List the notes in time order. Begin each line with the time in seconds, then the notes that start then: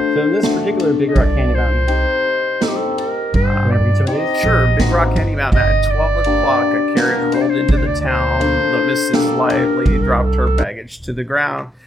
Already playing: C5
0.43 A3 D4 F#4, snare, ride
0.80 ride
1.08 D#5
1.16 C2, kick, ride
1.21 D5
1.55 C5
1.87 C4 D#4 G4, ride
2.61 C4 D#4 G4 A4, snare, ride
2.69 G4
2.77 A4
2.98 A#4, ride
3.34 G2 C5, kick, ride
3.71 D5
4.07 C4 D#4 G4 D#5, ride
4.43 A#1
4.79 A1 C4 D#4 F#4, snare, ride
5.15 G1, ride
5.52 G1 D#5, kick, ride
5.91 D5
6.24 A#3 D4 G4, ride
6.97 A#3 D4 F#4 A#4, snare, ride
7.32 C5, ride
7.42 D5
7.50 C5
7.68 D2 D5, kick, ride
7.78 C5
7.86 D5
8.01 D5
8.07 C5
8.39 A#3 D4 A4, ride
9.13 A#3 D4 G4 A4, snare, ride
9.50 A#4, ride
9.86 C2 A#4, kick, ride
9.92 A4
10.02 A#4
10.15 A#4
10.24 A4
10.58 C4 D#4 G4, ride